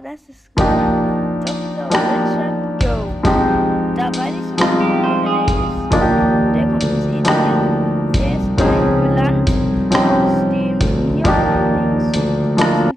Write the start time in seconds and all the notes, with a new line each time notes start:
0.57 F3 A#3 D4 D#4 G4, kick, closed hi-hat
1.47 closed hi-hat
1.90 F3 A#3 D4 D#4 G4, closed hi-hat
1.95 cross-stick
2.81 kick, closed hi-hat
3.23 F3 G#3 C4 D#4 G4, kick, closed hi-hat
4.14 closed hi-hat
4.58 F3 G3 C4 D#4, cross-stick, closed hi-hat
4.62 G#3 F4
4.80 G4
5.04 C5
5.26 G#4
5.48 kick, closed hi-hat
5.91 D#2 F3 A#3 D4 D#4, kick, closed hi-hat
5.95 F4
6.01 G4
6.81 D2, closed hi-hat
7.24 F3 A#3 D4 D#4, cross-stick, closed hi-hat
7.29 G4
8.14 C2, kick, closed hi-hat
8.57 C#2 D#3 C4 C#4 D#4 G#4, kick, closed hi-hat
8.64 F3
9.47 C2, kick, closed hi-hat
9.91 F3 C4 C#4 D#4 G4, closed hi-hat
9.95 cross-stick
10.81 D2, kick, closed hi-hat
11.24 D#2 F3 A#3 D4 D#4 G4, kick, closed hi-hat
12.14 D2, closed hi-hat
12.57 F3 A#3 D4 D#4, closed hi-hat
12.61 F4, cross-stick